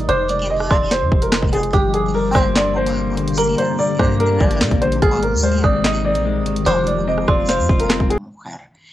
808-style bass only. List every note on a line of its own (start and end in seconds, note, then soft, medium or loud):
0.09 0.68 F1 loud
0.71 1.03 F1 loud
1.01 1.11 F2 loud
1.12 1.41 F1 loud
1.42 1.72 F1 loud
1.73 2.32 G1 loud
2.35 3.54 G1 loud
3.99 4.39 G2 loud
4.41 4.62 G1 loud
4.61 4.71 A#2 loud
4.71 5.01 A#1 loud
5.02 5.34 G#1 loud
5.33 5.62 D#2 loud
5.64 6.17 G#1 loud
6.15 6.42 A#1 loud
6.41 6.65 G#1 loud
6.66 7.26 F1 loud
7.28 7.60 F1 loud
7.59 7.69 F2 loud
7.69 7.99 F1 loud
8.00 8.18 F1 loud